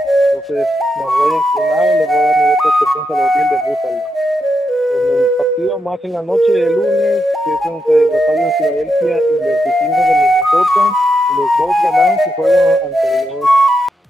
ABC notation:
X:1
M:3/4
L:1/16
Q:1/4=117
K:B
V:1 name="Flute"
c3 z e2 a2 c'2 b2 | d4 f4 d'2 c'2 | f4 e4 d2 c2 | B8 z4 |
[K:A#phr] A2 B2 c4 a2 g2 | A2 d2 e2 d2 c B A2 | d2 e2 f4 d'2 c'2 | b4 a2 g2 f e d2 |
[K:C#dor] c3 z e4 c'2 b2 |]